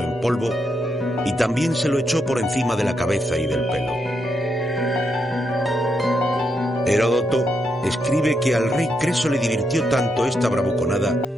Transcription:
0.00 11.25 B2 medium
0.00 0.27 B3 medium
0.00 0.16 F#5 medium
0.28 0.99 B3 medium
0.46 0.70 C#5 medium
0.46 0.70 D5 medium
0.64 0.88 A4 medium
0.82 1.05 C#5 medium
1.00 1.53 B3 medium
1.18 1.41 F#5 medium
1.54 2.25 B3 medium
1.72 1.95 C#5 medium
1.72 1.95 D5 medium
1.90 2.13 A4 medium
2.07 2.31 C#5 medium
2.26 2.78 B3 medium
2.43 2.67 F#5 medium
2.61 2.85 A5 medium
2.80 3.50 B3 medium
2.97 3.21 C#5 medium
2.97 3.21 D5 medium
3.15 3.39 A4 medium
3.33 3.57 C#5 medium
3.51 4.04 B3 medium
3.51 3.75 C#5 medium
3.69 3.93 F#5 medium
3.88 4.11 A5 medium
4.05 4.76 B3 medium
4.23 4.47 C#5 medium
4.23 4.47 D5 medium
4.41 4.65 A4 medium
4.59 4.83 C#5 medium
4.77 5.30 B3 medium
4.77 5.01 C#5 medium
4.96 5.19 F#5 medium
5.13 5.37 A5 medium
5.31 6.02 B3 medium
5.49 5.72 C#5 medium
5.49 5.73 D5 medium
5.67 5.90 A4 medium
5.85 6.08 C#5 medium
6.03 6.56 B3 medium
6.03 6.26 C#5 medium
6.21 6.44 F#5 medium
6.39 6.62 A5 medium
6.57 7.28 B3 medium
6.75 6.98 C#5 medium
6.75 6.99 D5 medium
6.93 7.16 A4 medium
7.11 7.34 C#5 medium
7.29 7.81 B3 medium
7.29 7.52 C#5 medium
7.47 7.70 F#5 medium
7.65 7.88 A5 medium
7.83 8.53 B3 medium
8.01 8.24 C#5 medium
8.01 8.24 D5 medium
8.18 8.42 A4 medium
8.37 8.60 C#5 medium
8.54 9.07 B3 medium
8.54 8.78 C#5 medium
8.72 8.96 F#5 medium
8.90 9.14 A5 medium
9.08 9.79 B3 medium
9.26 9.50 C#5 medium
9.26 9.50 D5 medium
9.44 9.68 A4 medium
9.62 9.86 C#5 medium
9.80 10.33 B3 medium
9.80 10.04 C#5 medium
9.98 10.22 F#5 medium
10.16 10.40 A5 medium
10.34 11.05 B3 medium
10.52 10.76 C#5 medium
10.52 10.75 D5 medium
10.70 10.94 A4 medium
10.88 11.11 C#5 medium
11.06 11.25 B3 medium
11.06 11.25 C#5 medium

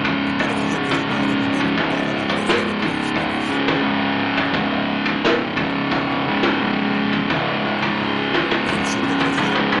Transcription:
0.00 0.15 E1 loud
0.00 0.77 C#2 medium
0.00 0.73 G#2 medium
0.00 0.74 C#3 medium
0.04 1.07 C#2 medium
0.04 1.07 G#2 medium
0.04 1.09 C#3 medium
0.04 floor tom loud
0.39 0.84 E1 medium
0.39 kick loud
0.39 floor tom medium
0.74 1.09 C#2 medium
0.74 1.08 G#2 medium
0.74 1.12 C#3 medium
0.91 floor tom medium
0.91 mid tom medium
1.09 1.53 B1 medium
1.09 1.77 C#2 medium
1.09 1.77 G#2 medium
1.09 1.80 C#3 medium
1.60 floor tom medium
1.77 2.22 C#1 loud
1.77 3.52 C#2 medium
1.77 3.48 G#2 medium
1.77 3.49 C#3 loud
1.77 kick loud
1.77 floor tom medium
2.29 floor tom medium
2.48 2.91 G#1 medium
2.48 snare medium
2.80 3.82 C#2 medium
2.80 3.83 G#2 medium
2.80 3.84 C#3 medium
2.80 floor tom loud
3.16 3.60 F#1 medium
3.16 kick loud
3.16 floor tom medium
3.49 3.83 C#2 medium
3.49 3.83 G#2 medium
3.49 3.86 C#3 medium
3.68 floor tom medium
3.68 mid tom medium
3.84 4.30 G#1 medium
3.84 4.51 C#2 medium
3.84 4.52 G#2 medium
3.84 4.54 C#3 medium
4.37 floor tom medium
4.51 4.98 C#1 loud
4.51 6.29 C#2 medium
4.51 6.24 G#2 loud
4.51 6.26 C#3 loud
4.51 kick loud
4.51 floor tom medium
5.05 floor tom loud
5.24 5.68 E1 loud
5.24 snare medium
5.57 6.60 C#2 medium
5.57 6.59 G#2 medium
5.57 6.62 C#3 medium
5.57 floor tom medium
5.91 6.36 E1 loud
5.91 kick loud
5.91 floor tom medium
6.26 6.61 C#2 medium
6.26 6.60 G#2 medium
6.26 6.64 C#3 medium
6.43 floor tom medium
6.43 mid tom medium
6.61 7.05 B1 medium
6.61 7.29 C#2 medium
6.61 7.29 G#2 medium
6.61 7.32 C#3 medium
7.12 floor tom medium
7.29 7.75 C#1 loud
7.29 9.01 C#2 medium
7.29 9.02 G#2 medium
7.29 9.02 C#3 loud
7.29 kick loud
7.29 floor tom loud
7.65 kick medium
7.82 floor tom medium
8.01 8.45 G#1 medium
8.32 9.35 C#2 medium
8.32 9.36 G#2 medium
8.32 9.35 C#3 medium
8.32 floor tom medium
8.32 mid tom medium
8.51 mid tom medium
8.68 9.13 F#1 medium
8.68 kick loud
8.68 floor tom medium
9.03 9.37 C#2 medium
9.03 9.37 G#2 medium
9.03 9.36 C#3 medium
9.20 floor tom medium
9.20 mid tom medium
9.37 9.79 G#1 medium
9.37 9.79 C#2 medium
9.37 9.79 G#2 medium
9.37 high tom medium
9.42 9.79 C#3 medium
9.55 mid tom medium
9.72 mid tom medium

